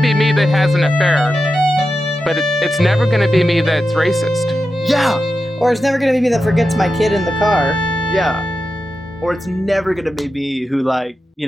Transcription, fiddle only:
Already playing: A4
0.37 C5
0.82 E5
1.16 F#5
1.25 E5
1.34 D5
1.44 E5
1.53 F#5
1.78 D5
2.20 E5
2.27 D5
2.79 C5
3.65 D5
3.70 C5
4.63 B4
4.69 C5
6.54 A4

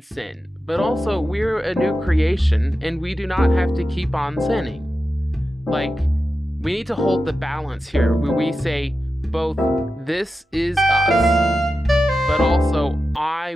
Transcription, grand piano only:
0.77 E3 A3 D4 G4 C5
1.76 E3 A3 D4 G4 C5
3.38 D3 G3 C4 F4 A#4
4.36 E3 A3 D4 G4 C5
5.67 E3 A3 D4 G4 C5
6.98 D3 G3 C4 F4 A#4
7.95 F3 A#3 E4 A4 D5
8.28 E3 A3 D4 G4 C5
9.58 G3 C4 F4 A#4 E5
11.07 F3 A#3 E4 A4 D5
12.39 E3 A3 D4 G4 C5

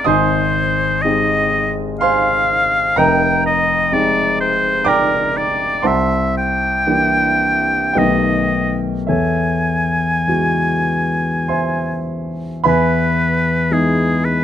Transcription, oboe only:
0.07 C5
1.02 D#5
2.01 F5
2.98 G5
3.46 D#5
3.94 D5
4.41 C5
4.89 A#4
5.38 D5
5.87 E5
6.38 G5
7.98 D#5
9.10 G#5
12.68 B4
13.73 G#4
14.25 B4

